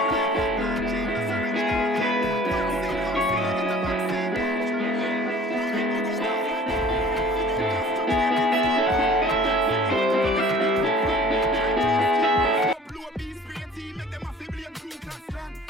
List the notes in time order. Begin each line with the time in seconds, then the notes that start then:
Already playing: E4 A4 C#5
0.11 C#4 E4 A4
0.34 C#4 E4 A4
0.58 G#3 B3 E4
0.82 B3 E4
1.05 G#3 B3 E4
1.28 G#3 B3 E4
1.52 G#3 B3 E4 G#4
1.75 B3 E4
1.98 G#3 B3 E4
2.02 B4
2.21 B3 E4
2.44 F#3 C#4 E4
2.69 C#4 E4
2.90 F#3 C#4 E4
3.14 F#3 C#4 E4 C#5
3.36 F#3 C#4 D#5
3.40 E4
3.62 C#4 E4
3.86 F#3 C#4 E4
4.09 C#4 E4
4.32 G#3 B3
4.36 E4
4.55 E4
4.60 B3
4.80 G#3 B3 E4
5.01 G#3 B3 E4
5.26 G#3 B3 E4
5.50 B3 E4
5.73 G#3 B3
5.77 E4
5.95 B3 E4
6.18 C4 E4
6.22 A4
6.43 E4 A4
6.66 C4 E4 A4
6.89 C4 E4 A4
7.12 C4 E4 A4
7.36 E4 A4
7.58 C4 E4 A4
7.83 E4 A4
8.07 B3 E4 G#4
8.30 B3 E4 G#4
8.52 B3 E4 G#4 E5
8.77 C#4 E4 A4
8.87 F#5
8.99 C#4 E4 A4
9.22 C#4 E4 A4 E5
9.44 C#4 E4 A4
9.67 C#4 E4 A4
9.90 G3 C4 E4 C5
10.13 G3 C4 E4
10.25 D5
10.37 G3 C4 E4 E5
10.60 G3 C4 E4
10.83 C#4 E4 A4
11.07 C#4 E4 A4
11.30 C#4 E4 A4
11.53 C#4 E4 A4
11.76 B3 E4 G#4
11.99 B3 E4 G#4
12.22 B3 E4 G#4 E5
12.43 C#4 E4 A4
12.58 F#5
12.67 C#4 E4 A4